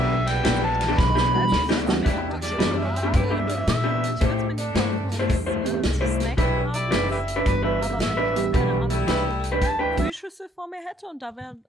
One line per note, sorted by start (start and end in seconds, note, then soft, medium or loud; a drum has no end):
0.00 0.43 B1 medium
0.00 0.14 E3 loud
0.00 0.12 G3 medium
0.00 0.13 B3 medium
0.00 0.14 B3 medium
0.00 0.13 D4 medium
0.00 0.14 D4 loud
0.00 0.13 E4 medium
0.00 0.15 G4 loud
0.00 0.29 E5 loud
0.27 0.88 G3 medium
0.27 0.88 B3 medium
0.27 0.88 D4 medium
0.27 0.89 E4 loud
0.27 0.62 G5 loud
0.27 snare soft
0.27 ride medium
0.44 0.97 A#1 loud
0.44 0.62 E3 medium
0.44 0.61 B3 medium
0.44 0.60 D4 medium
0.44 0.60 G4 loud
0.44 snare loud
0.44 ride medium
0.61 1.00 A5 medium
0.61 muted clean electric guitar stroke medium
0.81 snare soft
0.81 ride medium
0.88 1.04 E3 medium
0.88 1.04 B3 medium
0.88 1.04 D4 loud
0.88 1.03 G4 loud
0.98 1.51 B1 loud
0.98 1.34 B5 loud
0.98 kick loud
0.98 snare medium
1.15 1.32 E3 medium
1.15 1.32 B3 loud
1.15 1.33 D4 loud
1.15 1.33 G4 loud
1.15 snare medium
1.33 1.51 E3 medium
1.33 1.51 G3 medium
1.33 1.51 B3 medium
1.33 1.51 D4 medium
1.33 1.51 F#4 loud
1.33 1.64 B5 loud
1.33 muted clean electric guitar stroke medium
1.42 muted clean electric guitar stroke medium
1.52 2.05 D2 loud
1.52 snare medium
1.69 1.91 E3 medium
1.69 1.91 B3 medium
1.69 1.91 D4 loud
1.69 1.90 G4 loud
1.69 snare loud
1.88 2.06 E3 medium
1.88 2.06 G3 medium
1.88 2.06 B3 medium
1.88 2.06 D4 medium
1.88 2.06 F#4 loud
1.88 snare medium
1.96 muted clean electric guitar stroke medium
2.04 2.58 E2 medium
2.04 2.29 E3 medium
2.04 2.28 G3 medium
2.04 2.29 B3 medium
2.04 2.29 D4 medium
2.04 2.28 D4 medium
2.04 2.28 E4 loud
2.04 2.29 G4 medium
2.04 kick loud
2.04 snare soft
2.04 closed hi-hat medium
2.42 3.03 D4 medium
2.42 3.04 E4 medium
2.42 3.03 G4 medium
2.42 2.80 D5 medium
2.42 snare soft
2.42 closed hi-hat medium
2.58 3.13 F#2 medium
2.58 2.77 E3 medium
2.58 2.92 E3 medium
2.58 2.92 G3 medium
2.58 2.76 B3 medium
2.58 2.92 B3 medium
2.58 2.76 D4 medium
2.58 2.93 D4 medium
2.58 2.93 F#4 medium
2.58 2.76 G4 medium
2.58 snare loud
2.58 closed hi-hat medium
2.77 3.13 E5 medium
2.77 muted clean electric guitar stroke soft
2.96 closed hi-hat medium
3.03 3.19 E3 medium
3.03 3.19 B3 medium
3.03 3.19 D4 medium
3.03 3.19 G4 medium
3.14 3.66 G2 medium
3.14 3.22 E4 medium
3.14 3.22 G4 medium
3.14 3.35 B4 medium
3.14 kick loud
3.14 closed hi-hat medium
3.31 3.47 E3 medium
3.31 3.48 B3 medium
3.31 3.48 D4 medium
3.31 3.48 G4 medium
3.31 3.68 E5 medium
3.49 muted clean electric guitar stroke soft
3.49 closed hi-hat medium
3.58 muted clean electric guitar stroke medium
3.67 4.20 A#2 medium
3.67 4.21 E5 loud
3.67 snare loud
3.67 closed hi-hat medium
3.84 4.06 E3 medium
3.84 4.06 B3 loud
3.84 4.06 D4 loud
3.84 4.06 G4 loud
4.04 closed hi-hat medium
4.11 muted clean electric guitar stroke soft
4.21 4.74 A2 medium
4.21 4.45 A3 medium
4.21 4.43 A3 medium
4.21 4.43 C4 medium
4.21 4.45 E4 medium
4.21 4.45 G4 medium
4.21 4.44 G4 medium
4.21 4.45 C5 medium
4.21 kick loud
4.21 closed hi-hat medium
4.57 5.19 A3 medium
4.57 5.19 C4 medium
4.57 5.19 D4 loud
4.57 closed hi-hat medium
4.75 5.28 G2 medium
4.75 4.93 A3 medium
4.75 4.92 E4 medium
4.75 4.92 G4 medium
4.75 4.91 C5 medium
4.75 snare loud
4.75 closed hi-hat medium
4.93 muted clean electric guitar stroke medium
5.12 snare soft
5.12 closed hi-hat medium
5.19 5.35 A3 medium
5.19 5.35 E4 medium
5.19 5.35 G4 medium
5.19 5.35 C5 medium
5.30 5.82 E2 medium
5.30 kick loud
5.30 closed hi-hat medium
5.46 5.63 A3 medium
5.46 5.63 E4 medium
5.46 5.64 G4 medium
5.46 5.64 C5 medium
5.64 5.82 E3 medium
5.64 5.82 A3 medium
5.64 5.82 B3 medium
5.64 5.82 C4 medium
5.64 5.82 G4 medium
5.64 muted clean electric guitar stroke soft
5.64 closed hi-hat medium
5.74 muted clean electric guitar stroke soft
5.83 6.36 C2 medium
5.83 snare loud
5.83 closed hi-hat medium
6.01 6.23 A3 medium
6.01 6.22 E4 medium
6.01 6.22 G4 loud
6.01 6.22 C5 loud
6.20 snare soft
6.20 closed hi-hat medium
6.27 muted clean electric guitar stroke soft
6.37 6.90 B1 medium
6.37 6.61 E3 medium
6.37 6.59 G3 medium
6.37 6.61 D4 medium
6.37 6.60 D4 medium
6.37 6.60 E4 loud
6.37 6.61 G4 loud
6.37 6.61 B4 medium
6.37 kick loud
6.37 closed hi-hat medium
6.74 7.35 G3 medium
6.74 7.35 D4 medium
6.74 7.36 E4 medium
6.74 7.09 D5 medium
6.74 closed hi-hat medium
6.90 7.44 F#1 medium
6.90 7.09 E3 medium
6.90 7.08 D4 medium
6.90 7.08 G4 medium
6.90 7.07 B4 medium
6.90 snare loud
6.90 closed hi-hat medium
7.08 7.18 G4 medium
7.08 7.18 B4 medium
7.08 7.45 E5 medium
7.08 muted clean electric guitar stroke soft
7.28 closed hi-hat medium
7.36 7.51 E3 medium
7.36 7.51 D4 medium
7.36 7.51 G4 medium
7.36 7.51 B4 loud
7.46 7.98 G1 medium
7.46 8.29 E3 medium
7.46 8.29 G3 medium
7.46 8.29 B3 medium
7.46 8.29 D4 medium
7.46 8.29 F#4 medium
7.46 7.64 B4 medium
7.46 kick loud
7.46 closed hi-hat medium
7.63 7.80 E3 medium
7.63 7.80 D4 medium
7.63 7.80 G4 medium
7.63 7.80 B4 loud
7.63 7.99 E5 medium
7.81 muted clean electric guitar stroke soft
7.81 closed hi-hat medium
7.90 muted clean electric guitar stroke soft
7.99 8.52 A1 medium
7.99 8.53 E5 loud
7.99 snare loud
7.99 closed hi-hat medium
8.17 8.39 E3 medium
8.17 8.38 D4 medium
8.17 8.38 G4 medium
8.17 8.38 B4 loud
8.36 9.04 E3 medium
8.36 9.04 G3 medium
8.36 9.04 B3 medium
8.36 9.04 D4 medium
8.36 9.05 G4 medium
8.36 closed hi-hat medium
8.44 muted clean electric guitar stroke medium
8.53 9.06 B1 loud
8.53 8.77 E3 medium
8.53 8.75 G3 medium
8.53 8.75 D4 medium
8.53 8.77 D4 medium
8.53 8.76 F#4 medium
8.53 8.78 G4 medium
8.53 8.78 B4 loud
8.53 kick loud
8.53 closed hi-hat medium
8.89 9.51 G3 medium
8.89 9.51 D4 medium
8.89 9.51 E4 loud
8.89 closed hi-hat medium
9.07 9.60 C2 medium
9.07 9.25 E3 medium
9.07 9.24 D4 medium
9.07 9.24 G4 medium
9.07 9.23 B4 medium
9.07 snare loud
9.07 closed hi-hat medium
9.24 muted clean electric guitar stroke soft
9.44 closed hi-hat medium
9.52 9.67 E3 medium
9.52 9.67 D4 medium
9.52 9.67 G4 medium
9.52 9.67 B4 medium
9.62 10.10 D2 medium
9.62 9.82 A5 loud
9.62 kick loud
9.62 closed hi-hat medium
9.79 9.95 E3 medium
9.79 9.96 D4 medium
9.79 9.96 G4 medium
9.79 9.97 B4 loud
9.79 9.97 G5 medium
9.97 10.10 E3 medium
9.97 10.10 G3 medium
9.97 10.10 B3 medium
9.97 10.10 D4 medium
9.97 10.10 F#4 medium
9.97 10.10 E5 medium
9.97 muted clean electric guitar stroke soft
9.97 kick medium
9.97 closed hi-hat medium
10.05 muted clean electric guitar stroke soft